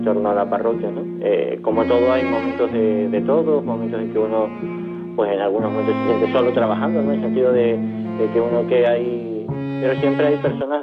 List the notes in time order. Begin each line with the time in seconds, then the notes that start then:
Already playing: A#2 F3 A#3
0.24 G#3
0.73 F3
1.71 F2 C#4
2.19 F3
2.69 A#2 A#3
3.17 F3
3.65 A#2 A#3
4.16 G#3
4.62 F3
5.59 A2 C4
6.08 F3
6.56 A2 A3
7.04 F3
7.52 A2
7.56 A3
8.05 F3
8.51 F3
9.48 C#3
9.53 C#4
9.97 C#3
10.46 C#3 A#3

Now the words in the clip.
torno a la parroquia, ¿no? Eh, como todo hay momentos de, de todos, momentos en que uno, pues en algunos momentos se siente solo trabajando, ¿no? En el sentido de, de que uno que hay, pero siempre hay personas